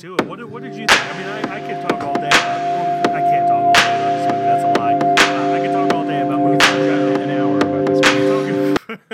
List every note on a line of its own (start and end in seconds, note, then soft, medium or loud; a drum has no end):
0.19 8.77 D4 medium
0.19 8.77 G4 medium
0.19 kick loud
0.45 8.77 F5 medium
0.62 8.77 C5 medium
0.90 clap loud
1.44 kick medium
1.90 kick loud
2.15 kick medium
2.33 clap loud
3.04 kick loud
3.76 clap loud
4.30 kick medium
4.75 kick loud
5.01 kick medium
5.19 clap loud
5.90 kick loud
6.62 clap loud
7.15 kick medium
7.61 kick medium
7.87 kick medium
8.04 clap loud